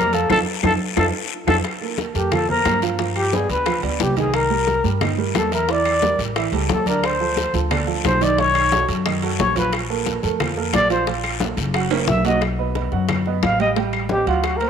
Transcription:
Already playing: F2 A#4
0.13 F3 F4 A4 F5, high bongo, high conga, high timbale, short guiro
0.30 F2 D#4 F4 A4, low bongo, high conga, high timbale, long guiro, claves
0.63 F2 D#4 F4 A4, low bongo, high conga, high timbale, long guiro, claves
0.96 F2 D#4 F4 A4, low bongo, high conga, high timbale, long guiro, claves
1.47 F2 D#4 F4 A4, low bongo, high conga, high timbale, long guiro, claves
1.64 high bongo, high conga, high timbale, long guiro, claves
1.81 A#3 A4 A#4, high conga
1.98 high bongo, high conga, high timbale, low timbale, short guiro
2.15 F2 A3 G4 A4 A#4, high bongo, high conga, short guiro
2.32 F3 F4 A4 F5, high bongo, high conga, low conga, high timbale, long guiro, claves
2.48 A#3 A#4 C5, high bongo, high conga, low conga
2.65 G2, high bongo, low bongo, high conga, high timbale, low timbale, short guiro, claves
2.82 F3 F4 F5, high bongo, high conga, high timbale, short guiro
2.99 F3 F4 F5, high bongo, high conga, high timbale, long guiro
3.16 G4, high bongo, high conga, high timbale, claves
3.32 B3 G#4 B4 D5, high bongo, high conga, low timbale, short guiro
3.49 D2 B4, high bongo, high conga, high timbale, short guiro
3.66 F3 F4 F5, high bongo, high conga, high timbale, long guiro, claves
3.83 D2 B3 B4 D5, high bongo, high conga, high timbale
4.00 C2 G4, high bongo, low bongo, high conga, low timbale, short guiro
4.16 D#3 D#4 G#4 D#5, high conga, high timbale, short guiro
4.34 A#4, high bongo, high conga, high timbale, long guiro, claves
4.50 G3 G4 A#4, high conga
4.67 high bongo, high conga, high timbale, low timbale, short guiro
4.84 G2 G3 G4 A#4, high bongo, high conga, short guiro
5.01 D#3 D#4 D#5, high bongo, high conga, low conga, high timbale, long guiro, claves
5.18 G3 G4 A#4, high bongo, high conga
5.35 E2 A4, high bongo, low bongo, high conga, high timbale, low timbale, short guiro, claves
5.52 E3 E4 A#4 E5, high bongo, high conga, high timbale, short guiro
5.69 E3 E4 D5 E5, high bongo, high conga, high timbale, long guiro
5.85 high bongo, high conga, high timbale, claves
6.02 G3 G4 A#4, high bongo, high conga, low timbale, short guiro
6.19 A1, high bongo, high conga, high timbale, short guiro
6.36 E3 E4 E5, high bongo, high conga, high timbale, long guiro, claves
6.52 C#2 G3 G4 A4, high bongo, high conga, high timbale
6.69 D2 A4, high bongo, low bongo, high conga, low timbale, short guiro
6.86 D3 D4 A#4 D5, high conga, high timbale, short guiro
7.03 C5, high bongo, high conga, high timbale, long guiro, claves
7.20 F3 F4 A4, high conga
7.37 high bongo, high conga, high timbale, low timbale, short guiro
7.54 D2 F3 F4 A4, high bongo, high conga, short guiro
7.71 D3 D4 D5, high bongo, high conga, low conga, high timbale, long guiro, claves
7.87 F3 F4 A4, high bongo
8.05 B1 C5, high bongo, low bongo, high conga, high timbale, low timbale, short guiro, claves
8.21 D#3 D#4 D5 D#5, high bongo, high timbale, short guiro
8.38 D#3 D#4 C#5 D#5, high bongo, high timbale, long guiro
8.55 high bongo, high conga, high timbale, claves
8.72 F#3 F#4 A4, high bongo, high conga, low timbale, short guiro
8.88 F#2, high bongo, high conga, high timbale, short guiro
9.06 D#3 D#4 D#5, high bongo, high conga, high timbale, long guiro, claves
9.22 F#3 F#4 A4, high bongo, high conga, high timbale
9.39 A#1 C#5, high bongo, low bongo, high conga, low timbale, short guiro
9.56 F3 F4 B4 F5, high conga, high timbale, short guiro
9.73 high bongo, high conga, high timbale, long guiro, claves
9.90 A#3 A4 A#4, high conga
10.06 high bongo, high conga, high timbale, low timbale, short guiro
10.23 F2 A3 A4 A#4, high bongo, high conga, short guiro
10.40 F3 F4 F5, high bongo, high conga, low conga, high timbale, long guiro, claves
10.57 A#3 A4 A#4, high bongo, high conga
10.73 A#1 D5, high bongo, low bongo, high conga, high timbale, low timbale, short guiro, claves
10.90 F3 F4 C5 F5, high bongo, high conga, high timbale, short guiro
11.07 F3 F4 F5, high bongo, high conga, high timbale, long guiro
11.23 high bongo, high conga, high timbale, claves
11.40 A#3 A4 A#4, high bongo, high conga, low timbale, short guiro
11.57 F#1, high bongo, high conga, high timbale, short guiro
11.74 F#3 F#4 F#5, high bongo, high conga, high timbale, long guiro, claves
11.90 A#3 A#4 C#5, high bongo, high conga, high timbale
12.07 B1 E5, high bongo, low bongo, high conga, low timbale, short guiro
12.25 F#3 F#4 D#5 F#5, high conga, low timbale, short guiro
12.41 high bongo, high conga, high timbale, claves
12.59 B3 B4 D#5, high conga
12.75 B3 B4 D#5, high bongo, high conga, high timbale, low timbale
12.92 F#2 F#3 F#4 F#5, high bongo, high conga
13.09 high bongo, high conga, low conga, high timbale, claves
13.26 B3 B4 D#5, high bongo, high conga
13.42 A1 F5, high bongo, low bongo, high conga, high timbale, low timbale, claves
13.59 G3 G4 D#5 G5, high bongo, high conga, high timbale
13.76 G3 G4 G5, high bongo, high conga, high timbale
13.93 high bongo, high conga, high timbale, claves
14.09 C4 G4 C5 D#5, high bongo, high conga, low timbale
14.26 D2 F#3 F4 F#4 F#5, high bongo, high conga, high timbale
14.44 F#4, high bongo, high conga, high timbale, claves
14.57 A#4, high bongo
14.61 A#3 A#4 C5, high conga, high timbale

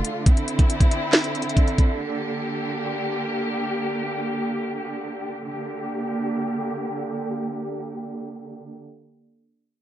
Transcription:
Already playing: D3 A3 F4
0.05 closed hi-hat
0.26 C4 E4, kick, closed hi-hat
0.37 closed hi-hat
0.48 closed hi-hat
0.59 kick, closed hi-hat
0.70 closed hi-hat
0.81 kick, closed hi-hat
0.91 closed hi-hat
1.13 snare, clap, closed hi-hat
1.24 closed hi-hat
1.35 closed hi-hat
1.42 closed hi-hat
1.49 closed hi-hat
1.57 kick, closed hi-hat
1.68 closed hi-hat
1.78 kick, closed hi-hat
2.00 A#3 G4
5.48 D3 A#3 G4

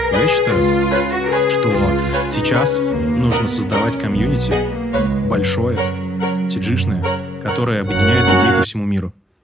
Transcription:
Already playing: B2 G#3 B3 G#4 A#4 B4
0.13 G#4 B4 D#5 G#5
0.34 G#3
0.52 C#2 C#3 F4
0.72 C#4
0.91 G#4 B4 C#5 G#5
1.12 F#4 B4
1.25 A#4
1.32 G#4 B4 C#5 G#5
1.54 G#3
1.72 C#2 C#3 F4
1.93 C#4
2.13 G#4 B4 C#5 G#5
2.33 D#4 B4
2.54 C#4 G#4 B4 C#5 G#5
2.74 G#3
2.92 D#2 D#3 A#3
3.11 F#3
3.30 B3 A#4 D#5 F#5
3.51 F#4
3.72 C#4 A#4 D#5 F#5
3.92 D#4
4.10 B1 B2 B3
4.30 B3
4.50 D#4 G#4 D#5 F#5
4.72 A#3 G#4
4.93 C#2 C#3 G#3 B4 C#5 F5
5.14 C#4 B4
5.34 F#2 F#3
5.55 C#3
5.77 C#4 A#4 C#5 F#5
6.00 A#4
6.20 C#4 A#4 C#5 F#5
6.43 F#3
6.63 F#2
6.84 C#3
7.04 C#4 A#4 C#5 F#5
7.27 A#4
7.47 C#4 A#4 C#5 F#5
7.69 F#3
7.87 F#1 F#2 F#3 A#3 C#4 A#4 C#5 F#5 F#6
8.07 F#3
8.27 F#3 C#4 F#4 A#4
8.47 F#4 F5

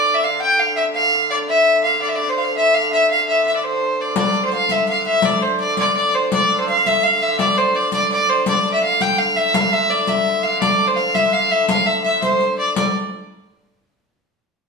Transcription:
Already playing: D3 D5
0.14 E5
0.24 F5
0.41 G5
0.59 F5
0.76 E5
0.94 F5
1.30 D5
1.48 E5
1.83 F5
2.01 D5
2.08 E5
2.15 D5
2.29 C5
2.38 F5
2.56 E5
2.75 F5
2.92 E5
3.10 F5
3.28 E5
3.46 E5
3.55 D5
3.64 C5
4.01 D5
4.16 D3 D5, riq
4.34 riq
4.45 C5
4.51 F5, riq
4.69 E5, riq
4.87 F5, riq
5.05 E5, riq
5.22 D5, riq
5.40 C5, riq
5.59 D5, riq
5.77 D5, riq
5.95 D5, riq
6.13 C5, riq
6.32 D5, riq
6.50 riq
6.60 C5
6.68 F5, riq
6.86 E5, riq
7.03 F5, riq
7.22 E5, riq
7.39 D5, riq
7.57 C5, riq
7.74 D5, riq
7.92 D5, riq
8.11 D5, riq
8.29 C5, riq
8.46 D3 D5, riq
8.65 riq
8.73 E5
8.83 F5, riq
9.01 G5, riq
9.18 F5, riq
9.36 E5, riq
9.54 F5, riq
9.72 E5, riq
9.90 D5, riq
10.07 E5, riq
10.26 riq
10.43 F5, riq
10.61 D5, riq
10.79 riq
10.87 C5
10.96 F5, riq
11.14 E5, riq
11.33 F5, riq
11.51 E5, riq
11.68 F5, riq
11.86 E5
12.04 E5, riq
12.22 C5, riq
12.41 riq
12.59 D5
12.76 D5, riq

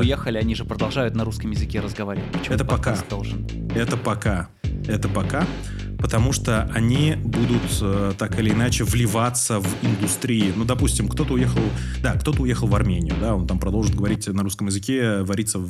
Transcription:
0.03 D1, kick, closed hi-hat
0.41 kick, closed hi-hat
0.80 snare, closed hi-hat
1.19 closed hi-hat
1.56 kick, closed hi-hat
1.78 snare
1.95 closed hi-hat
2.15 D1, snare
2.33 snare, closed hi-hat
2.53 kick
2.72 kick, closed hi-hat
2.93 snare
3.10 A1, closed hi-hat
3.30 closed hi-hat
3.49 closed hi-hat
3.70 snare
3.87 snare, closed hi-hat
4.07 closed hi-hat
4.25 kick, closed hi-hat
4.64 G1, kick, closed hi-hat
4.84 closed hi-hat
5.03 snare, closed hi-hat
5.24 snare
5.41 snare, open hi-hat
5.79 closed hi-hat
5.99 kick
6.18 G1, kick, closed hi-hat
6.56 kick, closed hi-hat
6.94 snare, closed hi-hat
7.33 snare, open hi-hat
7.43 snare, open hi-hat
7.53 snare, open hi-hat
7.63 snare, open hi-hat
7.72 kick, closed hi-hat
7.93 snare
8.10 closed hi-hat
8.30 G1, snare
8.49 snare, closed hi-hat
8.69 kick
8.87 kick, closed hi-hat
9.08 snare
9.26 closed hi-hat
9.46 closed hi-hat
9.64 snare, open hi-hat
9.84 snare, open hi-hat
10.02 snare, open hi-hat
10.22 closed hi-hat
10.40 snare, open hi-hat
10.61 D1
10.79 B1, kick, closed hi-hat
11.00 closed hi-hat
11.18 snare, closed hi-hat
11.39 snare
11.56 snare, open hi-hat
11.94 closed hi-hat
12.14 kick
12.33 B1, kick, closed hi-hat
12.71 kick, closed hi-hat
13.10 snare, closed hi-hat
13.49 closed hi-hat
13.87 kick, closed hi-hat
14.08 snare

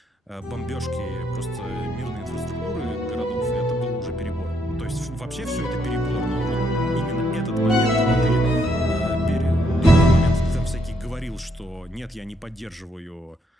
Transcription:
0.40 E1 E2 G4 G5, triangle
0.82 C5 C6
1.02 B1 B2 B4 B5
1.42 A4 A5
1.62 E1 E2 E4 G#4 G#5
2.02 F#4 F#5
2.20 E1 E2 E4 F#4 E5
2.42 G#4
2.62 A#4
2.80 D#2 F#4 B4 F#5
3.20 B4 B5
3.40 B1 B2 A4 A5
3.80 F#4 F#5
4.01 E1 E2 E4 G4 E5
4.64 B1 E3
4.85 D3
5.06 C3
5.25 B1 B2 D3 F#3 D4
5.44 F#3 B3 C#5 C#6
5.63 D3 D4 B4 B5
5.82 F#3 B3 F#4 F#5
6.02 D3 D4
6.20 F#3 B3 A4 A5
6.39 E3 G3 E4 B4 B5
6.57 G3 G4
6.77 E3 E4
6.95 G3 G4
7.15 E3 E4
7.33 G3 G4
7.51 A1 A2 A3 C4 E4
7.69 C4 F#4 F#5 F#6
7.79 B3
7.88 A3 E4 E5 E6
8.06 B1 B2 A3 B3 D#4 B4 B5
8.26 A3 F#4
8.45 B3 D#4 D#5 D#6
8.65 E1 E2 E3 G3 E4 E5 E6
8.74 E2
8.81 E2
8.85 E2 G3 G4
8.96 E2
9.03 E2 E3 E4
9.11 E2
9.19 E2
9.25 E2 G3 G4
9.33 E2
9.40 E2
9.46 E2 E3 E4
9.55 E2
9.63 E2 G3 G4
9.71 E2
9.79 E2
9.85 E1 E2 G3 E4 E5 E6, concert bass drum, crash

